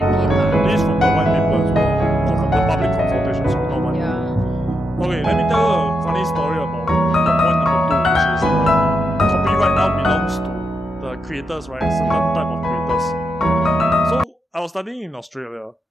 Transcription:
Already playing: F#1 F#2 F#3 A3 D#4 F#4 A4 D#5 F#5
0.08 F#3 A3 D#4
0.24 G#1
0.30 G#2 C#5
0.52 E3 G#3 E4 G#4 B4
0.77 E3 G#3 E4
1.01 G#1 G#2 B4 F#5
1.26 E3 G#3 E4 G#4 B4 E5
1.53 E3 G#3 E4
1.72 C#1
1.76 C#2 G#4 D#5
2.00 E3 G#3 C#4 E4 G#4 C#5
2.27 E3 G#3 C#4
2.52 A0 A1 A4 C#5 F#5
2.82 C#3 F#3 C#4 E5
2.99 D#5
3.12 C#3 F#3 C#4 C#5
3.44 B0 B1 D#4 F#4 B4
3.75 D#3 F#3 B3
4.07 D#3 F#3 B3
4.36 B0 B1
4.67 D#3 F#3 B3
4.98 D#3 F#3 B3
5.24 E2 E3 G#3 B3 G#4 E5 G#5
5.54 C#5 G#5 C#6
6.08 B4 G#5 B5
6.35 B4 G#5 B5
6.87 E2 E3 G3 A#3 C#5 A#5 C#6
7.14 D#5 D#6
7.26 E5 E6
7.39 D#5 D#6
7.66 C#5 A#5 C#6
7.91 E5 E6
8.05 F#5 F#6
8.15 G5 G6
8.42 G#1 E3 G#3 B3 B4 G#5 B5
8.66 E5 B5 E6
9.20 F#1 F#3 A3 F#4 D#5 D#6
9.47 C#5 C#6
9.63 D#5 D#6
9.76 E5 E6
10.05 B1 F#3 B3 D#4 F#5 D#6 F#6
11.81 E2 G#3 B3 E4 G#4 E5 G#5
12.10 C#5 G#5 C#6
12.63 B4 G#5 B5
12.89 B4 G#5 B5
13.41 E2 G3 A#3 E4 C#5 A#5 C#6
13.65 D#5 D#6
13.80 E5 E6
13.92 D#5 D#6
14.20 A#5 C#6

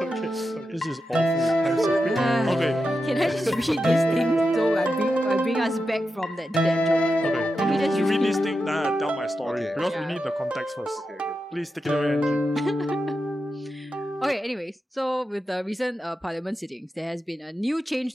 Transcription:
Already playing: C4 C5
0.11 A3 A4, low woodblock
0.81 high woodblock
1.13 E3 E4 E5
1.49 low woodblock
1.84 D5
2.16 C3 C4 C5, high woodblock
2.53 E5
2.81 D4 D5 E5
2.86 D5, low woodblock
3.53 high woodblock
3.77 G5
3.84 E3 E4 E5
4.19 low woodblock
4.37 E5
4.54 D5
4.86 C4 C5, high woodblock
4.92 C5
5.01 C5
5.08 C5
5.16 C5
5.23 C5
5.30 C5
5.38 C5
5.54 A3 A4, low woodblock
6.23 high woodblock
6.54 E3 E4 E5
6.91 low woodblock
7.24 D5
7.35 C6
7.40 G5 A5
7.47 D5 E5
7.54 A4 C5
7.58 G3 G4, high woodblock
7.79 D4
8.34 G4, low woodblock
8.44 A4
8.52 G4
8.60 A4
8.70 G4
8.77 A4
8.84 G4
9.09 E5
9.38 E5
9.45 D5
9.79 C5
10.10 E5
10.16 D5
10.51 C5
10.86 A4
10.97 A5 C6
11.03 G5
11.08 D5 E5
11.16 A4 C5
11.20 G4
11.85 D3 D5
12.22 C5
12.53 A4 C5
12.58 A4
12.89 G4
13.92 G4

